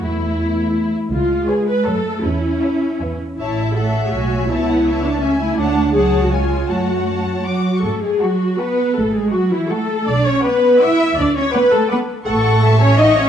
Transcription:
<<
  \new Staff \with { instrumentName = "Violin section" } { \time 3/4 \key a \major \tempo 4 = 163 e'2~ e'8 r8 | r4 gis''4 a''4 | r4 a''4 gis''4 | a''4 fis''4 gis''4 |
a''4 a''4 gis''4 | \key fis \minor a''4 a''4 gis''4 | a''4 a''4 d'''8. cis'''16 | r4 cis'''4 cis'''4 |
r4 cis'''4 cis'''4 | r4 d'''4 d'''4 | r4 d'''4 d'''4 | \key fis \dorian cis'''2 cis'''4 | }
  \new Staff \with { instrumentName = "Violin section" } { \time 3/4 \key a \major << { e'2~ e'8 r8 | r4 cis''4 cis''4 | r4 e''4 e''4 | e''4 cis''2 |
e''8 fis''8 e''4 e''4 | \key fis \minor fis''4 fis''4 gis''4 | fis''2~ fis''8 r8 | r4 a''4 a''4 |
r4 cis'''4 cis'''4 | r4 b''4 b''4 | r4 b''4 b''4 | \key fis \dorian fis''4 a''8 gis''8 fis''4 | } \\ { r2. | r4 b'4 cis''4 | r4 cis''4 b'4 | cis''8 e''8 e''2 |
cis''4 cis''4 e''4 | cis''4 cis''4 cis''4 | cis''2~ cis''8 r8 | r4 fis''4 fis''4 |
r4 fis''4 fis''4 | r4 fis''4 fis''4 | r4 fis''4 fis''4 | fis''8 fis''8 e''2 | } >> }
  \new Staff \with { instrumentName = "Viola section" } { \time 3/4 \key a \major e'2~ e'8 r8 | eis'4 gis'8 b'8 a'4 | e'2~ e'8 r8 | e'4 a'8. gis'16 fis'4 |
e'4. d'8 cis'8 e'8 | \key fis \minor d'4 gis'8. fis'16 eis'4 | fis'2 fis'4 | a'8 gis'8 fis'4 b'4 |
a'8 gis'8 fis'8 e'8 a'4 | d''8 cis''8 b'4 e''4 | d''8 cis''8 b'8 a'8 b'8 r8 | \key fis \dorian a'4. cis''8 dis''8 cis''8 | }
  \new Staff \with { instrumentName = "Cello section" } { \time 3/4 \key a \major a2. | gis2 a4 | cis'2~ cis'8 r8 | r4 a2 |
b2 a4~ | \key fis \minor a4 fis4 gis4 | a2 fis4 | a8 gis8 fis4 b4 |
a8 gis8 fis8 e8 a4 | d'8 cis'8 b4 e'4 | d'8 cis'8 b8 a8 b8 r8 | \key fis \dorian a4. cis'8 dis'8 cis'8 | }
  \new Staff \with { instrumentName = "Double bass section" } { \clef bass \time 3/4 \key a \major e,2~ e,8 r8 | cis,4 r4 fis,4 | e,4 r4 e,4 | a,,2 b,,4 |
cis,2. | \key fis \minor d,4 cis,2 | fis,2~ fis,8 r8 | fis,4 r2 |
a,,4 r2 | b,,4 r2 | d,4 r2 | \key fis \dorian a,,2. | }
>>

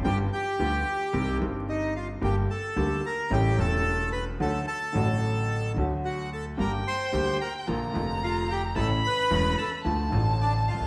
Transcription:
<<
  \new Staff \with { instrumentName = "Violin" } { \time 4/4 \key g \minor \tempo 4 = 110 r1 | r1 | r1 | g''2 bes''2 |
b''2 a''2 | }
  \new Staff \with { instrumentName = "Bandoneon" } { \time 4/4 \key g \minor <g' g''>8 <g' g''>2 r8 <ees' ees''>8 <f' f''>8 | <g' g''>8 <a' a''>4 <bes' bes''>8 <g' g''>8 <a' a''>4 <b' b''>8 | <a' a''>8 <a' a''>2 r8 <fis' fis''>8 <a' a''>8 | <bes' bes''>8 <c'' c'''>4 <bes' bes''>8 r4 <f' f''>8 <g' g''>8 |
<a' a''>8 <b' b''>4 <a' a''>8 r4 <d' d''>8 <f' f''>8 | }
  \new Staff \with { instrumentName = "Grand piano" } { \clef bass \time 4/4 \key g \minor << { <g,, g, d g b f'>8 r8 <d, d g b f'>8 r8 <c, c ees g c' g'>8 <g,, g, ees g c' g'>4. | <g,, g, d g bes g'>8 r8 <d, d g bes g'>8 r8 <a,, a, cis g a e'>8 <e,, e, cis g a e'>4. | <d, d fis a fis'>8 r8 <a,, a, d fis a fis'>4. <d, d fis a fis'>4. | <g,, g, d g bes g'>8 r8 <d, d g bes g'>8 r8 <bes,, bes, d f bes f'>8 <f,, f, d f bes f'>4. |
<a,, a, cis e a e'>8 r8 <e,, e, cis e a e'>8 r8 <d, d f a f'>8 <a,, a, d f a f'>4. | } \\ { r1 | r1 | r1 | r1 |
r2. r8 r32 c,32 cis,32 r32 | } >> }
  \new Staff \with { instrumentName = "Upright bass" } { \clef bass \time 4/4 \key g \minor g,,16. r8 r32 d,16. r8 r32 c,16. r32 g,,4~ g,,16. r32 | g,,16. r8 r32 d,16. r8 r32 a,,16. r32 e,,4~ e,,16. r32 | d,16. r8 r32 a,,4~ a,,16. r32 d,4~ d,16. r32 | g,,16. r8 r32 d,16. r8 r32 bes,,16. r32 f,,4~ f,,16. r32 |
a,,16. r8 r32 e,,16. r8 r32 d,16. r32 a,,4~ a,,32 c,32 cis,32 r32 | }
>>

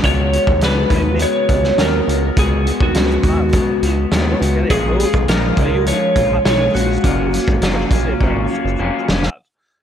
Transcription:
<<
  \new Staff \with { instrumentName = "Electric slide guitar" } { \time 4/4 \key cis \mixolydian \tempo 4 = 103 cis''4 b'4 cis''4 ais'4 | gis'8. fis'2 r4 r16 | gis'4 ais'4 cis''4 cis''8 fis'8~ | fis'2.~ fis'8 r8 | }
  \new Staff \with { instrumentName = "Clean electric guitar" } { \time 4/4 \key cis \mixolydian <cis gis b fis'>8 <gis b fis'>8 <cis gis b fis'>8 <gis b fis'>8 <cis gis b fis'>8 <gis b fis'>8 <cis gis b fis'>8 <gis b fis'>8 | <cis gis b fis'>8 <gis b fis'>8 <cis gis b fis'>8 <gis b fis'>8 <cis gis b fis'>8 <gis b fis'>8 <cis gis b fis'>8 <gis b fis'>8 | <ais, eis gis cis' eis'>8 <gis cis' eis'>8 <ais, eis gis cis' eis'>8 <gis cis' eis'>8 <eis gis cis' eis'>8 <gis cis' eis'>8 <ais, eis gis cis' eis'>8 <gis cis' eis'>8 | <fis ais cis' eis'>8 <ais cis' eis'>8 <fis ais cis' eis'>8 <ais cis' eis'>8 <fis ais cis' eis'>8 <ais cis' eis'>8 <fis ais cis' eis'>8 <ais cis' eis'>8 | }
  \new Staff \with { instrumentName = "Analog synth bass" } { \clef bass \time 4/4 \key cis \mixolydian cis,8. dis,16 cis,8 dis,8. r16 cis,8 dis,8 cis,8 | cis,8. dis,16 cis,8 dis,8. r16 cis,8 dis,8 cis,8 | ais,,8. b,,16 ais,,8 cis,8. r16 ais,,8 b,,8 ais,,8 | fis,,8. gis,,16 fis,,8 ais,,8 fis,,16 gis,,16 r16 fis,,16 eis,,16 r16 eis,,8 | }
  \new DrumStaff \with { instrumentName = "Drums" } \drummode { \time 4/4 <hh bd>8 hh16 bd16 <hh sn>8 <hh bd>8 hh8 <hh bd>16 sn16 <hh sn>8 hh8 | <hh bd>8 hh16 bd16 <hh sn>8 <hh bd>8 <hh bd>8 hh8 <hh sn>8 hh8 | <hh bd>8 hh16 bd16 <hh sn>8 <hh bd>8 hh8 <hh bd>8 <hh sn>8 hh8 | <hh bd>8 hh16 bd16 <hh sn>8 <hh bd>8 bd4 r8 sn16 sn16 | }
>>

